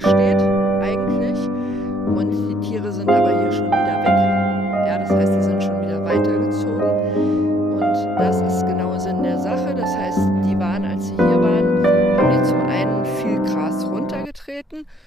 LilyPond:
<<
  \new Staff \with { instrumentName = "Grand piano" } { \time 6/8 \key c \minor \tempo 4. = 59 << { d''2~ d''8 r8 | r4. f''4 g''8 | f''4 ees''8 d''4 r8 | c''4 ees''4. f''8 |
fis''2 c''8 a''8 | r4. b'4 d''8 | c''2~ c''8 r8 | } \\ { <g' b'>2~ <g' b'>8 r8 | r4. <aes' c''>4. | c''4. <g' b'>4. | <ees' aes'>4 <aes' c''>4. r8 |
<a' c''>2 r4 | r4. <d' f'>4. | <ees' g'>2~ <ees' g'>8 r8 | } >> }
  \new Staff \with { instrumentName = "Grand piano" } { \clef bass \time 6/8 \key c \minor g,4. <g b d'>4. | aes,4. <aes c' f'>4. | g,4. g,4. | aes,4. <aes c' ees'>4. |
fis,4. <fis c' d'>4. | g,4. <f g b>4. | c4. <g c' ees'>4. | }
>>